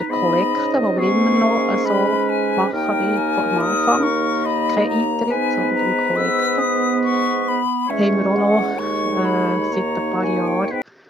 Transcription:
0.00 0.12 B4 soft
0.09 2.69 G#2 medium
0.09 0.56 B3 soft
0.09 1.00 D#4 soft
0.09 1.00 D#5 medium
0.09 0.70 B5 medium
0.55 1.01 C#4 soft
0.98 1.45 B3 medium
0.98 2.73 C#4 medium
0.98 1.88 G#4 medium
0.98 1.86 C#6 medium
1.43 1.87 A#3 medium
1.85 2.72 G#3 soft
1.85 2.72 B4 medium
1.85 2.31 B5 medium
2.29 2.73 G#5 medium
2.73 5.25 D#2 medium
2.73 5.25 A#3 soft
2.73 4.42 D#4 medium
2.73 4.46 A#4 medium
2.73 3.19 G5 medium
3.17 3.62 G#5 medium
3.60 4.04 D#6 medium
4.03 4.47 C#6 medium
4.45 5.14 D#4 soft
4.45 5.13 D#5 soft
4.45 4.87 B5 medium
4.88 5.33 A#5 medium
5.28 7.58 G#2 medium
5.28 6.13 B3 soft
5.28 5.89 D#4 soft
5.28 7.59 B4 medium
5.28 5.73 G#5 medium
5.74 6.18 A#5 medium
6.14 7.60 B3 medium
6.14 7.85 B3 medium
6.14 6.60 E6 medium
6.58 7.02 D#6 medium
7.03 7.50 C#6 medium
7.48 7.92 B5 medium
7.88 8.77 E2 medium
7.88 8.72 G#3 soft
7.88 8.78 C#4 soft
7.88 8.72 C#5 medium
7.88 8.14 E5 medium
8.34 8.80 F#5 medium
8.76 10.73 D#2 soft
8.76 9.69 G#3 soft
8.76 9.70 D#4 soft
8.76 10.73 C#5 soft
8.76 9.26 C#6 medium
9.25 9.74 B5 medium
9.71 10.74 A#3 soft
9.71 10.70 D#4 soft
9.71 10.24 A#5 medium
10.23 10.49 G#5 medium
10.47 10.73 G5 soft
10.71 10.82 G#2 soft
10.71 10.82 B3 soft
10.71 10.82 D#4 soft
10.71 10.82 B4 soft
10.71 10.82 G5 medium

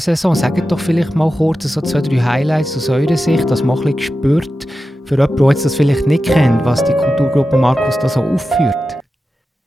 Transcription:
0.33 3.31 G2 soft
0.33 1.81 F3 soft
0.33 3.32 A#3 soft
0.38 3.34 C#4 soft
1.83 3.32 F3 soft
1.83 3.29 G3 soft
1.83 3.33 C4 soft
2.34 2.72 C5 soft
2.58 3.04 A#4 soft
2.83 3.21 G4 soft
3.07 3.45 F4 soft
3.26 6.26 C3 soft
3.26 5.27 G3 soft
3.34 6.30 A#3 soft
3.34 6.32 E4 soft
5.18 5.70 C5 soft
5.29 6.29 G3 soft
5.29 6.30 C4 soft
5.55 6.13 A#4 soft
5.92 6.44 G4 soft
6.27 9.00 F2 soft
6.27 9.00 D#3 soft
6.27 9.00 G#3 soft
6.27 6.80 C5 medium
6.31 7.75 G#4 soft
6.31 9.00 G5 medium
6.78 7.04 C#5 medium
7.02 7.49 D#5 medium
7.53 7.58 C5 medium
7.77 9.00 G#4 medium
7.77 8.54 D#5 medium
8.51 9.00 F5 medium

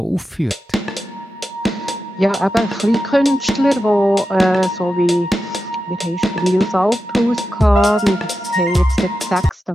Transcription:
0.28 7.60 A#5 medium
0.51 closed hi-hat loud
0.74 snare loud
0.88 cross-stick medium
0.97 closed hi-hat medium
1.42 closed hi-hat loud
1.65 snare loud
1.88 cross-stick soft
1.88 closed hi-hat medium
2.34 closed hi-hat medium
2.57 snare loud
2.71 cross-stick medium
2.80 closed hi-hat medium
2.94 snare medium
3.26 closed hi-hat loud
3.49 snare loud
3.71 cross-stick soft
3.71 closed hi-hat medium
4.17 closed hi-hat medium
4.40 snare loud
4.55 cross-stick medium
4.63 closed hi-hat medium
5.09 closed hi-hat loud
5.32 snare loud
5.55 cross-stick soft
5.55 closed hi-hat medium
6.00 closed hi-hat medium
6.23 snare loud
6.38 cross-stick medium
6.46 closed hi-hat medium
6.61 snare medium
6.92 closed hi-hat medium
7.15 snare loud
7.38 cross-stick soft
7.38 closed hi-hat medium
7.61 9.49 A#5 medium
7.61 kick loud
7.61 shaker soft
7.75 7.88 F5 medium
7.84 closed hi-hat medium
7.84 shaker medium
7.99 shaker soft
8.06 snare loud
8.06 shaker soft
8.21 cross-stick medium
8.29 closed hi-hat medium
8.29 shaker medium
8.45 shaker medium
8.52 8.64 A#5 medium
8.52 shaker soft
8.67 8.72 C6 medium
8.75 8.85 C6 medium
8.75 kick loud
8.75 closed hi-hat loud
8.75 shaker medium
8.90 shaker soft
8.98 snare loud
8.98 shaker soft
9.21 cross-stick soft
9.21 closed hi-hat medium
9.21 shaker medium
9.36 shaker medium
9.43 9.49 A#5 medium
9.43 kick loud
9.43 shaker soft

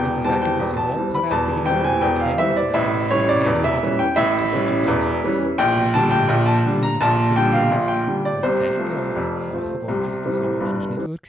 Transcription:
0.00 0.18 E1 medium
0.00 0.18 E2 medium
0.00 0.23 G5 medium
0.25 0.44 E3 soft
0.25 0.44 G3 soft
0.25 0.44 C4 medium
0.25 0.42 A5 medium
0.42 0.77 G5 medium
0.59 0.90 E1 medium
0.59 0.90 E2 medium
0.77 1.13 A5 medium
0.96 1.15 E3 soft
0.96 1.16 G3 soft
0.96 1.16 C4 medium
1.14 1.32 B5 medium
1.31 1.61 E1 medium
1.31 1.61 E2 medium
1.31 1.67 A5 medium
1.66 1.86 E3 soft
1.66 1.86 G3 soft
1.66 1.87 C4 medium
1.66 1.84 G5 loud
1.84 2.02 G#5 medium
2.01 2.32 E1 medium
2.01 2.32 E2 medium
2.01 2.20 G5 medium
2.20 2.38 F5 medium
2.38 2.58 E3 medium
2.38 2.58 G3 medium
2.38 2.59 C4 medium
2.38 2.56 E5 loud
2.56 2.74 D5 medium
2.74 3.04 A1 medium
2.74 3.04 A2 medium
2.74 3.09 E5 medium
3.11 3.30 E3 soft
3.11 3.31 G3 soft
3.11 3.31 C#4 medium
3.11 3.28 C#5 medium
3.29 3.64 D5 medium
3.46 3.76 E1 medium
3.46 3.76 E2 medium
3.64 3.99 E5 medium
3.83 4.02 E3 medium
3.83 4.02 G3 medium
3.83 4.02 C#4 medium
3.99 4.16 G5 loud
4.16 4.47 A1 medium
4.16 4.47 A2 medium
4.16 5.58 E5 loud
4.53 4.72 E3 medium
4.53 4.72 G3 medium
4.53 4.72 C#4 medium
4.88 5.18 E1 medium
4.88 5.17 E2 medium
5.24 5.43 E3 medium
5.24 5.43 G3 medium
5.24 5.44 C#4 medium
5.58 5.88 A#1 medium
5.58 5.89 A#2 medium
5.58 5.93 G5 loud
5.94 6.14 D3 medium
5.94 6.14 G3 medium
5.94 6.14 D4 medium
5.94 6.11 A5 loud
6.11 6.46 G5 loud
6.29 6.59 A#1 loud
6.29 6.59 A#2 medium
6.46 6.82 A5 loud
6.65 6.84 D3 medium
6.65 6.85 G3 medium
6.65 6.85 D4 medium
6.83 7.00 A#5 loud
7.01 7.31 A#1 medium
7.01 7.31 A#2 medium
7.01 7.36 A5 loud
7.36 7.55 D3 medium
7.36 7.56 G3 medium
7.36 7.56 D4 medium
7.36 7.54 G5 loud
7.52 7.89 F5 medium
7.71 8.02 A#1 medium
7.71 8.02 A#2 medium
7.88 8.24 G5 medium
8.06 8.26 D3 soft
8.06 8.27 G3 soft
8.06 8.27 D4 soft
8.25 8.43 D5 medium
8.43 8.74 C2 medium
8.43 8.74 C3 medium
8.43 10.59 C5 medium
8.78 8.98 F3 soft
8.78 8.99 A3 soft
8.78 8.99 C4 soft
9.16 9.46 F1 medium
9.16 9.46 F2 medium
9.53 9.72 F3 soft
9.53 9.72 A3 soft
9.53 9.73 C4 soft
9.88 10.18 C2 medium
9.88 10.18 C3 medium
10.25 10.44 E3 soft
10.25 10.45 G3 soft
10.25 10.45 C4 soft
10.60 10.90 G1 medium
10.60 10.90 G2 medium
10.97 11.06 E3 soft
10.97 11.06 G3 soft
10.97 11.06 C4 soft

